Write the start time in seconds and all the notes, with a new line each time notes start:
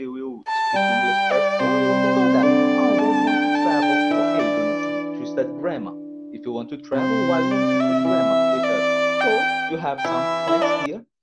0.48 A5
0.73 G3 G5
1.32 D5
1.59 C3 C5
1.88 G3
2.15 C4
2.43 D3 D5
2.98 A5
3.27 G5
3.55 A5
3.82 G5
4.10 E3 E5
4.39 D5
6.92 C3
6.97 C5
7.51 D5
7.80 E5
8.05 E3 E5
8.63 D5
9.21 G5
9.98 G5
10.04 E3 E4 E5
10.48 E4
10.62 D4 D5